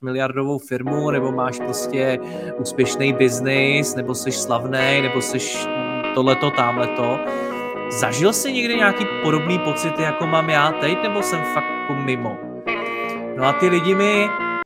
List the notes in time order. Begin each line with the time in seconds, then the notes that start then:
0.86 G#1 G#2 B3 F#4 G#4 D#5
1.10 G#1 B3 F#4 G#4 B4
1.35 G#1
1.60 G#1 B3 F#4 G#4 D#5
1.85 G#1
2.09 F#1
2.34 G#1
2.58 F#1
2.83 G#1 G#2 B3 F#4 G#4 D#5
3.07 G#1 B3 F#4 G#4 D#5
3.32 G#1
3.55 G#1 B3 F#4 G#4 D#5
3.81 G#1
4.06 F#1
4.30 G#1 C#5
4.54 F#1 D#5
4.79 G#1 G#2 B3 F#4 G#4 D#5
5.04 B3 F#4 G#4 F#5
5.16 G#1
5.28 G#1 B3 F#4 G#4 D#5
5.54 G#1 D#4
5.78 G#1
6.03 G#1 D#4
6.27 G#1 F#4
6.52 G#1 F#4
6.76 G#1 G#2 B3 D#4 F#4 G#4 D#5
7.01 B3 D#4 F#4 G#4 D#5
7.14 G#1
7.25 G#1 B3 C#4 F#4 G#4 D#5
7.50 G#1 B3
7.74 G#1 B3
7.99 G#1
8.24 G#1
8.48 G#1
8.72 B1 B2 B3 D#4 F#4 D#5
8.97 B3 D#4 F#4 A#4
9.10 B1
9.22 B1 B3 D#4 F#4 D#5
9.47 B1 D#4
9.72 B1
9.96 B1 D#4
10.21 B1 F#4
10.45 B1 F#4
10.65 E4
10.70 B1 B2 B3 D#4 F#4 D#5
10.94 B3 D#4 F#4 D#5
11.07 B1
11.18 B1 B3 D#4 F#4 D#5
11.43 B1
11.69 B1
11.93 B1
12.18 B1
12.42 B1
12.66 A#1 A#2 A#3 F4 G#4 D5
12.75 G#3
12.82 A#3
12.90 A#3 F4 G#4 D5
13.03 A#1
13.15 A#1 A#3 F4 G#4 D5
13.40 A#1 D4
13.65 A#1
13.90 A#1 D4
14.14 A#1 F4
14.39 A#1 F4